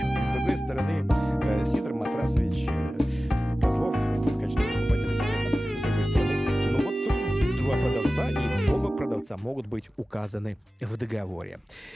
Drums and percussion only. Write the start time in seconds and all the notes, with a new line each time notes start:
0.48 snare, closed hi-hat
1.11 kick, closed hi-hat
1.73 snare, closed hi-hat
2.23 snare
2.37 kick, closed hi-hat
2.99 snare, closed hi-hat
3.32 kick
3.63 kick, closed hi-hat
4.13 snare
4.26 snare, closed hi-hat
4.58 kick
4.89 kick, closed hi-hat
5.53 snare, closed hi-hat
6.16 kick, closed hi-hat
6.66 snare
6.78 snare, closed hi-hat
7.10 kick
7.28 snare
7.41 kick, closed hi-hat
8.04 snare, closed hi-hat
8.68 kick, closed hi-hat, crash